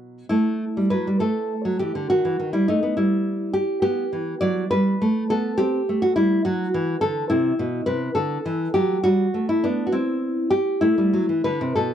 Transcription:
nylon-string guitar
Already playing: B2 F#3 B3
0.29 A3 E4
0.77 G3
0.90 F#3 B4
1.07 G3
1.20 A3 A4
1.65 F#3
1.79 E3 G4
1.95 D3
2.10 D#3 F#4
2.25 E3
2.40 D#3
2.53 G3 E4
2.68 A3 D#4
2.83 B3
2.97 G3 E4
3.54 G4
3.82 B3 G4
4.13 E3
4.41 F#3 D5
4.71 G3 B4
5.02 A3
5.30 B3 A4
5.58 C4 G4
5.89 A3
6.02 F#4
6.16 G3 E4
6.45 F#3 F#4
6.74 E3
7.01 D3 A4
7.30 C3 E4
7.59 B2
7.86 C3 B4
8.15 D3 A4
8.46 E3
8.74 F#3 G4
9.04 G3 F#4
9.34 A3
9.49 E4
9.64 B3 D4
9.87 F#4
9.92 C4 E4
10.51 G4
10.81 A3 E4
10.98 G3
11.13 F#3
11.29 E3
11.44 D3 B4
11.61 C3
11.76 B2 A4

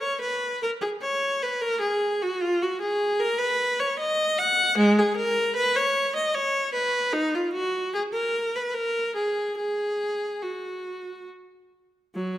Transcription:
viola
0.00 C#5
0.21 B4
0.62 A#4
0.81 G#4
1.02 C#5
1.42 B4
1.61 A#4
1.81 G#4
2.22 F#4
2.41 F4
2.63 F#4
2.81 G#4
3.20 A#4
3.39 B4
3.80 C#5
3.99 D#5
4.38 F#5
4.78 G#3
4.99 G#4
5.17 A#4
5.56 B4
5.76 C#5
6.16 D#5
6.35 C#5
6.74 B4
7.13 D#4
7.35 F4
7.53 F#4
7.94 G#4
8.13 A#4
8.55 B4
8.74 A#4
9.16 G#4
9.57 G#4
10.42 F#4
12.15 F#3

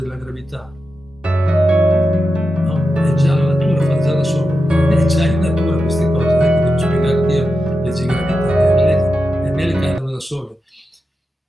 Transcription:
harp
Already playing: C#2 F3 A3 B3 C#5
1.24 F#2 A4 E5
1.46 E3 F#4 D#5
1.68 F#3 E4 C#5
1.91 A3
2.13 F#3
2.35 A3
2.56 E3
2.76 C#3
2.95 E3 C#4 A4
3.17 C#3
3.37 F#3
3.60 A3
3.80 F#3 D#4 B4
4.04 A3
4.26 E3
4.49 C#3
4.70 E2 E4 C#5
4.91 E3
5.14 F#3
5.36 G#3
5.57 F#3 E4 B4
5.79 G#3
5.98 E3
6.19 B2 F#4 D#5
6.40 E3 B4 F#5
6.62 B2
6.81 F#3 G#4 E5
7.03 G#3
7.24 F#3
7.45 G#3
7.66 E3
7.87 B2
8.09 B1 B4 F#5
8.28 F#3 G#4 E5
8.48 F#2 F#4 D#5
8.69 C#4
8.92 F#3
9.13 C#4
9.33 F#3
9.54 F#2
9.74 F#3 D#4 B4
9.95 F#2

